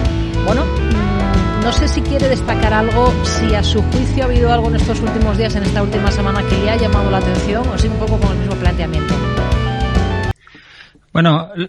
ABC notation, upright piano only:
X:1
M:4/4
L:1/8
Q:"Swing" 1/4=139
K:Bdor
V:1 name="Upright piano"
z4 z [A,B,CE=G] z [A,B,CEG] | z3 [A,B,CE=G] z3 [^G,B,DEF]- | [G,B,DEF]2 z4 z [A,B,C^DF] | z3 [A,B,C^DF] z2 [A,B,CDF] z |
[^A,=CDE=G] [=A,B,^C^DF]4 z3 | z3 [A,B,C^DF] z2 [A,B,CDF] z |]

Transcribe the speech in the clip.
Bueno, mmm, no sé si quiere destacar algo, si a su juicio ha habido algo en estos últimos días, en esta última semana, que le ha llamado la atención o sigue un poco con el mismo planteamiento. Bueno,